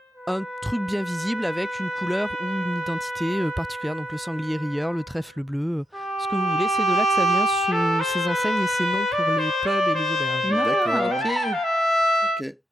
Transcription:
0.15 5.16 B4 medium
5.95 7.74 G4 loud
7.72 8.02 A4 medium
8.00 8.30 C5 medium
8.28 9.14 B4 medium
9.13 9.40 D5 medium
9.39 9.68 C5 medium
9.66 9.93 D5 medium
9.95 10.53 C5 medium
10.51 10.88 D5 medium
10.87 11.01 E5 medium
11.00 11.13 F5 medium
11.11 11.23 G5 medium
11.21 11.31 A5 medium
11.29 11.38 B5 medium
11.36 11.45 A5 medium
11.43 11.55 G5 medium
11.53 11.65 F5 medium
11.64 12.42 E5 loud

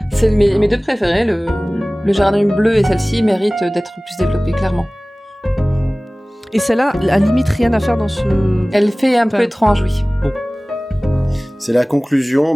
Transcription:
0.01 0.11 F#1 medium
0.12 0.42 F1 medium
0.12 0.61 G#3 medium
0.12 0.61 C4 soft
0.12 0.61 D#4 medium
0.46 0.76 G#1 medium
1.02 1.13 A#1 medium
1.14 1.43 E2 medium
1.47 2.07 D#2 loud
1.47 2.13 F#3 medium
1.47 2.13 C#4 soft
1.47 2.14 F4 medium
1.47 1.79 A#4 medium
1.81 2.13 C#5 medium
2.15 2.65 D#2 loud
2.15 2.65 G3 soft
2.15 2.66 C4 soft
2.15 2.66 C#4 soft
2.15 2.66 F4 medium
2.15 2.48 D#5 medium
2.49 2.57 D#5 loud
2.73 2.86 C2 medium
2.84 3.14 G#1 loud
2.84 3.34 F#3 medium
2.84 3.34 A#3 medium
2.84 3.34 C#4 medium
2.84 3.54 F#5 loud
3.51 4.16 F5 loud
4.19 4.79 F#1 loud
4.19 4.70 G#3 medium
4.19 4.70 A#3 medium
4.19 4.70 D#4 medium
4.19 4.52 D#5 loud
4.53 5.47 C#5 medium
5.44 5.56 F#1 medium
5.44 6.43 C5 medium
5.57 5.87 F1 loud
5.57 6.55 G#3 medium
5.57 6.55 C4 medium
5.57 6.56 D#4 medium
6.58 7.24 C#5 medium
6.93 7.52 D#2 loud
6.93 7.58 F#3 medium
6.93 7.58 C#4 medium
6.93 7.59 F4 medium
7.21 7.27 D5 medium
7.27 7.85 D#5 loud
7.60 8.10 D#2 medium
7.60 8.26 G3 medium
7.60 8.26 C#4 soft
7.60 8.26 F4 medium
7.60 8.15 C5 soft
7.82 8.15 C#5 medium
8.17 8.32 C2 medium
8.17 9.62 C5 loud
8.29 8.59 G#1 loud
8.29 9.28 F#3 medium
8.29 9.28 A#3 medium
8.29 9.28 C#4 medium
9.66 10.25 F#1 loud
9.66 10.98 G#3 medium
9.66 10.99 A#3 medium
9.66 10.99 D#4 medium
9.66 10.24 A#4 medium
10.22 10.33 C5 medium
10.35 10.70 C#5 medium
10.69 11.67 D#5 medium
10.91 11.01 F#1 medium
11.02 11.32 F1 medium
11.02 11.82 G#3 medium
11.02 11.82 C4 medium
11.02 11.82 D#4 medium

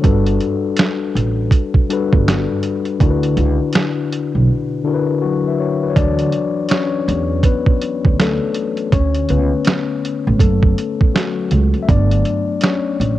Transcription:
0.01 0.37 G1 medium
0.01 0.96 G3 medium
0.01 0.97 D4 medium
0.01 0.97 F#4 medium
0.01 0.98 A4 medium
0.01 0.98 B4 medium
0.01 kick loud
0.01 closed hi-hat medium
0.26 closed hi-hat soft
0.40 closed hi-hat soft
0.77 finger snap loud
0.77 snare loud
0.77 closed hi-hat medium
1.15 1.48 A1 medium
1.15 closed hi-hat medium
1.51 kick medium
1.51 closed hi-hat medium
1.74 kick medium
1.89 2.58 G3 medium
1.89 2.58 D4 medium
1.89 2.59 F#4 medium
1.89 2.59 A4 medium
1.89 2.60 B4 loud
1.89 closed hi-hat medium
2.13 2.45 G1 medium
2.13 kick loud
2.28 finger snap medium
2.28 snare medium
2.28 closed hi-hat medium
2.63 closed hi-hat medium
2.85 closed hi-hat soft
2.99 3.33 D2 loud
2.99 3.93 D3 medium
2.99 3.94 D4 medium
2.99 3.94 E4 medium
2.99 3.95 F#4 medium
2.99 kick loud
2.99 closed hi-hat medium
3.03 3.10 A#4 medium
3.10 3.99 B4 medium
3.23 closed hi-hat medium
3.37 3.57 C#2 medium
3.37 closed hi-hat soft
3.73 finger snap loud
3.73 snare loud
3.73 closed hi-hat medium
4.13 closed hi-hat medium
4.35 4.47 B1 medium
4.83 5.53 D3 medium
4.83 5.54 D4 medium
4.83 5.54 E4 medium
4.83 5.21 F#4 medium
4.83 4.94 A#4 medium
4.94 5.27 B4 medium
5.22 5.88 F#3 medium
5.22 5.59 F#4 medium
5.48 5.60 B4 medium
5.48 5.60 E5 medium
5.60 5.82 F#4 medium
5.60 5.81 C#5 medium
5.83 6.18 F#4 medium
5.83 6.18 B4 medium
5.90 5.95 C#5 medium
5.96 6.29 D2 loud
5.96 6.49 E3 medium
5.96 6.49 F#3 soft
5.96 6.67 D4 medium
5.96 6.50 C#5 medium
5.96 6.72 D5 loud
5.96 kick loud
5.96 closed hi-hat medium
6.19 closed hi-hat medium
6.32 closed hi-hat soft
6.69 7.41 C#4 medium
6.69 7.46 C#5 medium
6.69 finger snap medium
6.69 snare loud
6.69 closed hi-hat medium
7.08 7.41 E2 loud
7.08 closed hi-hat medium
7.43 8.16 B3 medium
7.43 8.21 B4 medium
7.43 kick medium
7.43 closed hi-hat medium
7.66 kick medium
7.82 closed hi-hat medium
8.05 8.38 D2 medium
8.05 kick medium
8.19 8.76 A3 medium
8.19 8.75 A4 medium
8.19 finger snap medium
8.19 snare loud
8.19 closed hi-hat medium
8.54 closed hi-hat medium
8.77 closed hi-hat soft
8.92 9.25 D2 medium
8.92 9.27 C#4 medium
8.92 9.27 C#5 medium
8.92 kick loud
8.92 closed hi-hat medium
9.14 closed hi-hat medium
9.29 9.50 C#2 medium
9.29 10.37 D3 soft
9.29 10.37 A3 medium
9.29 10.00 B3 medium
9.29 10.37 C#4 medium
9.29 10.00 B4 medium
9.29 closed hi-hat medium
9.65 finger snap loud
9.65 snare loud
9.65 closed hi-hat medium
10.05 closed hi-hat medium
10.27 10.40 A1 loud
10.39 10.73 F#1 medium
10.39 11.11 A3 medium
10.39 11.16 A4 medium
10.39 kick medium
10.39 closed hi-hat medium
10.63 kick medium
10.78 closed hi-hat medium
11.01 kick medium
11.14 11.80 F#3 medium
11.14 11.79 F#4 medium
11.14 finger snap medium
11.14 snare loud
11.14 closed hi-hat medium
11.51 11.72 C#2 medium
11.51 closed hi-hat medium
11.74 closed hi-hat soft
11.82 11.88 E5 medium
11.89 12.22 G1 loud
11.89 12.96 F#3 medium
11.89 12.96 A3 soft
11.89 12.96 B3 medium
11.89 12.60 D4 medium
11.89 12.65 D5 loud
11.89 kick loud
11.89 closed hi-hat medium
12.11 closed hi-hat medium
12.25 closed hi-hat soft
12.61 13.19 C#4 medium
12.61 13.19 C#5 medium
12.61 finger snap medium
12.61 snare loud
12.61 closed hi-hat medium
13.00 13.19 A1 medium
13.00 closed hi-hat medium

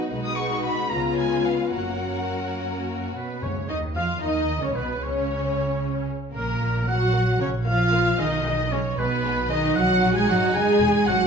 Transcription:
0.00 0.10 F#3 soft
0.00 0.12 B3 soft
0.00 0.10 F#4 soft
0.00 0.88 F#4 soft
0.00 0.10 B4 soft
0.00 0.11 D#5 medium
0.10 0.61 B1 soft
0.10 0.88 B2 soft
0.10 0.88 G#3 soft
0.10 0.91 G#3 soft
0.10 0.87 D#4 soft
0.10 0.88 F#4 soft
0.10 0.88 B4 soft
0.25 0.37 D#6 medium
0.37 0.64 C#6 medium
0.65 0.92 B5 medium
0.91 1.43 C#2 soft
0.91 1.73 C#3 soft
0.91 1.73 G#3 soft
0.91 1.75 B3 soft
0.91 1.74 C#4 soft
0.91 1.74 F4 soft
0.91 1.75 F4 soft
0.91 1.73 B4 soft
0.91 1.19 A#5 medium
1.18 1.46 G#5 medium
1.46 1.74 F5 soft
1.72 2.27 F#1 soft
1.72 3.12 F#2 soft
1.72 3.12 A#3 soft
1.72 3.12 C#4 soft
1.72 3.12 F#4 soft
1.72 3.14 A#4 soft
1.72 3.10 F#5 medium
3.14 3.40 B2 soft
3.14 3.40 B3 soft
3.14 3.44 B4 soft
3.14 3.40 B4 soft
3.42 3.67 C#2 soft
3.42 4.18 F#2 medium
3.42 3.69 C#3 soft
3.42 3.50 C#4 soft
3.42 3.51 C#4 soft
3.42 3.69 C#5 soft
3.68 3.95 D#2 soft
3.68 3.95 D#3 soft
3.68 3.76 D#4 soft
3.68 3.77 D#4 soft
3.68 3.76 D#5 soft
3.68 3.81 D#5 soft
3.94 4.22 F2 soft
3.94 4.03 F3 soft
3.94 4.21 F4 medium
3.94 4.04 F4 medium
3.94 4.22 F5 soft
3.94 4.08 F5 medium
4.22 4.62 D#2 soft
4.22 4.61 D#3 soft
4.22 4.62 D#4 soft
4.22 4.62 D#4 medium
4.22 4.64 D#5 medium
4.22 4.61 D#5 soft
4.60 4.75 C#2 soft
4.60 4.76 C#3 soft
4.60 4.74 C#4 soft
4.60 4.67 C#4 soft
4.60 4.75 C#5 soft
4.60 4.77 C#5 medium
4.72 5.02 B1 soft
4.72 5.02 B2 soft
4.72 4.80 B3 soft
4.72 5.02 B3 soft
4.72 5.01 B4 soft
4.72 5.04 B4 medium
4.99 6.06 C#2 medium
4.99 6.06 C#3 medium
4.99 6.04 C#4 medium
4.99 6.06 C#4 soft
4.99 6.08 C#5 medium
6.32 6.59 A#1 medium
6.32 6.84 A#2 medium
6.32 6.58 A#3 medium
6.32 6.85 A#3 medium
6.32 6.84 A#4 medium
6.61 7.31 A#1 medium
6.61 6.69 A#3 medium
6.87 7.40 F#3 medium
6.87 6.95 A#3 soft
6.87 7.41 F#4 medium
6.87 7.40 F#5 medium
6.87 7.41 F#5 medium
7.13 7.21 A#3 soft
7.39 8.09 A#1 medium
7.39 7.48 C#3 medium
7.39 7.47 A#3 soft
7.39 7.49 C#4 medium
7.39 7.48 C#5 medium
7.39 7.53 C#5 medium
7.64 8.18 F3 medium
7.64 7.72 A#3 soft
7.64 8.18 F4 medium
7.64 8.21 F5 medium
7.64 8.18 F5 medium
7.91 7.99 A#3 soft
8.18 8.88 B1 medium
8.18 8.71 D#3 medium
8.18 8.26 G#3 medium
8.18 8.70 D#4 medium
8.18 8.71 D#5 medium
8.18 8.73 D#5 medium
8.45 8.53 G#3 soft
8.71 8.79 C#3 medium
8.71 8.80 G#3 medium
8.71 8.79 C#4 medium
8.71 9.00 C#5 medium
8.71 8.98 C#5 medium
8.98 9.67 B1 medium
8.98 9.49 B2 medium
8.98 9.07 G#3 medium
8.98 9.49 B3 medium
8.98 9.49 B4 medium
9.24 9.32 G#3 medium
9.49 9.76 D#3 medium
9.49 9.57 G#3 medium
9.49 9.76 D#4 medium
9.49 9.75 D#5 medium
9.49 9.77 D#5 medium
9.76 10.01 B1 medium
9.76 10.16 F#3 medium
9.76 11.26 D#4 medium
9.76 10.15 F#4 medium
9.76 10.14 F#5 medium
9.76 10.15 F#5 medium
10.02 10.28 A#1 medium
10.14 10.28 G#3 medium
10.14 10.28 G#4 medium
10.14 10.28 G#5 medium
10.28 10.37 G#1 medium
10.28 10.37 F#3 medium
10.28 10.54 F#4 medium
10.28 10.54 F#5 medium
10.54 10.62 F#1 medium
10.54 11.06 G#3 medium
10.54 11.06 G#4 medium
10.54 11.06 G#5 medium
10.54 11.07 G#5 medium
10.81 10.89 E1 medium
11.07 11.26 G#1 medium
11.07 11.26 F#3 medium
11.07 11.26 F#4 medium
11.07 11.26 F#5 medium
11.07 11.19 F#5 medium

